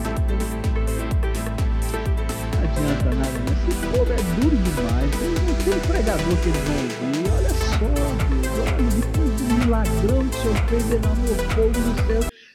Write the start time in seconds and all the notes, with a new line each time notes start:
Already playing: G4 C5 A5, riser
0.04 A1 A2 G3 A3 C4 E4 G4 A4, snare, closed hi-hat
0.17 kick, closed hi-hat
0.28 A2 G3 A3 C4 A4, closed hi-hat
0.40 A1 A3 C4 E4 G4 A4, snare, open hi-hat
0.52 closed hi-hat
0.63 A1 A2 G3 A3 C4 E4 G4 A4, kick, snare, closed hi-hat
0.76 A4, cross-stick
0.87 A1 A3 C4 E4 G4 A4 C5, open hi-hat
0.98 A2 G3 A3 C4 E4 A4, closed hi-hat
1.11 kick, closed hi-hat
1.23 A1 A3 C4 E4 G4 A4, cross-stick, closed hi-hat
1.34 A2 G3 A3 C4 E4, snare, open hi-hat
1.46 cross-stick, closed hi-hat
1.58 A1 A2 G3 A3 C4 E4 G4 A4, kick, snare, closed hi-hat
1.82 open hi-hat
1.93 A1 A2 G3 A3 C4 E4 G4 A4, closed hi-hat
2.06 G4, kick, closed hi-hat
2.17 A2 G3 A3 C4 A4, closed hi-hat
2.29 A1 A3 C4 E4 G4 A4, snare, open hi-hat
2.41 closed hi-hat
2.52 A1 A2 G3 A3 C4 E4 G4 A4, kick, snare, closed hi-hat
2.65 cross-stick
2.76 A1 A3 C4 E4 G4 C5, open hi-hat
2.88 A2 G3 A3 C4 D4 E4, snare, closed hi-hat
3.00 D4, kick, closed hi-hat
3.12 A1 A3 C4 E4 G4 A4, cross-stick, closed hi-hat
3.23 G3 A3 C4 E4, snare, open hi-hat
3.35 cross-stick, closed hi-hat
3.47 E1 E3 G3 B3 E4 G4 B4 E5 B5, kick, snare, closed hi-hat
3.71 snare, open hi-hat
3.82 E1 E3 G3 B3 E4 G4 B4, closed hi-hat
3.94 kick, snare, closed hi-hat
4.06 E3 G3 B3 A4, closed hi-hat
4.18 E1 G3 B3 E4 G4 B4, snare, open hi-hat
4.30 closed hi-hat
4.41 E1 E3 G3 B3 E4 G4 B4, kick, snare, closed hi-hat
4.65 snare, open hi-hat
4.76 E1 E3 G3 B3 E4 G4 B4, closed hi-hat
4.89 kick, snare, closed hi-hat
5.00 E3 G3 B3 A4, closed hi-hat
5.13 E1 G3 B3 E4 G4 B4, snare, open hi-hat
5.24 closed hi-hat
5.36 E1 E3 G3 B3 E4 G4 B4, kick, snare, closed hi-hat
5.48 snare
5.60 snare, open hi-hat
5.71 E1 E3 G3 B3 E4 G4 B4, snare, closed hi-hat
5.83 E1 E3 G3 B3 E4 G4 B4, kick, snare, closed hi-hat
5.95 snare, closed hi-hat
6.07 snare, open hi-hat
6.18 E1 E3 G3 B3 E4 G4 B4, snare
6.30 E1 E3 G3 B3 E4 G4 B4, kick, snare, closed hi-hat
6.43 snare
6.54 E1 E3 G3 B3 E4 G4 B4, snare, open hi-hat
6.66 snare, closed hi-hat
6.77 E3 G3 B3 E4, snare
6.90 snare
7.01 E3 G3 B3 E4
7.13 snare
7.25 A1 C3 A3 C4 E4 G4 A4, kick, closed hi-hat, crash, sub drop, shaker
7.37 shaker
7.49 open hi-hat, shaker
7.61 A1 A3 C4 E4 G4 A4, closed hi-hat, shaker
7.73 kick, clap, closed hi-hat, shaker
7.84 closed hi-hat
7.96 A1 A3 C4 E4 G4 A4, open hi-hat, shaker
8.08 closed hi-hat, shaker
8.20 A1 A3 C4 E4 G4 A4, kick, clap, closed hi-hat, shaker
8.32 cross-stick
8.43 A1 A3 C4 E4 G4 C5, open hi-hat, shaker
8.55 closed hi-hat, shaker
8.67 kick, clap, closed hi-hat, shaker
8.79 A1 A3 C4 E4 G4 A4, cross-stick, closed hi-hat
8.91 open hi-hat, shaker
9.02 cross-stick, closed hi-hat, shaker
9.14 A1 A3 C4 E4 G4 A4, kick, closed hi-hat, shaker
9.26 shaker
9.38 open hi-hat, shaker
9.50 A1 A3 C4 E4 G4 A4, closed hi-hat, shaker
9.61 kick, clap, closed hi-hat, shaker
9.73 closed hi-hat
9.85 A1 A3 C4 E4 G4 A4, open hi-hat, shaker
9.97 closed hi-hat, shaker
10.09 A1 A3 C4 E4 G4 A4, kick, closed hi-hat, shaker
10.21 cross-stick
10.32 A1 A3 C4 E4 G4 C5, open hi-hat, shaker
10.44 closed hi-hat, shaker
10.56 kick, clap, closed hi-hat, shaker
10.68 A1 A3 C4 E4 G4 A4, cross-stick, closed hi-hat
10.80 open hi-hat, shaker
10.91 cross-stick, closed hi-hat, shaker
11.03 E1 E3 G3 B3 E4 G4 B4, kick, closed hi-hat, shaker
11.15 shaker
11.27 open hi-hat, shaker
11.39 E1 G3 B3 E4 G4 B4, closed hi-hat, shaker
11.50 kick, clap, closed hi-hat, shaker
11.62 closed hi-hat
11.74 E1 G3 B3 E4 G4 B4, open hi-hat, shaker
11.86 closed hi-hat, shaker
11.98 E1 G3 B3 E4 G4 B4, kick, clap, closed hi-hat, shaker
12.10 cross-stick
12.21 E1 G3 B3 E4 G4 E5, open hi-hat, shaker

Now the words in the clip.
morrer. Não adianta nada, não. Esse povo é duro demais. Eles não tem pregador que eles vão ouvir. Olha só, Deus. Olha, depois do milagrão que o Senhor fez, derramou fogo do céu.